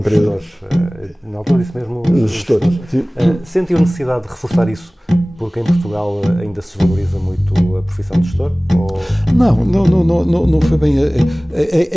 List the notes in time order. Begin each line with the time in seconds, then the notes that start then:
0.15 D#3 A#3
0.71 C#3 F3
1.47 C#3 F3
2.04 C#3 F3
2.62 C#3 F3
3.20 C#3 F3
3.76 A#2 F3
4.51 A#2 F3
5.09 A#2 F3
5.66 A#2 F3
6.23 A#2 F3
6.80 F1 F2 C3 F3
7.38 G1
7.55 F2 C3 F3
8.13 F2 C3 F3
8.33 F1
8.70 F2 C3 F3
9.09 G#1
9.27 F2 C3 F3
9.47 A#1
9.85 D#2 D#3 A#3
10.43 C#2
10.61 D#3 A#3
11.19 D#3 A#3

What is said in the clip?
empresas. gestores. Eh, Na altura disse mesmo os, gestores, sim. Eh, Sentiu necessidade de reforçar isso porque em Portugal eh, ainda se desvaloriza muito a profissão de gestor? Ou... Não, não, não, não, não, foi bem. A, a-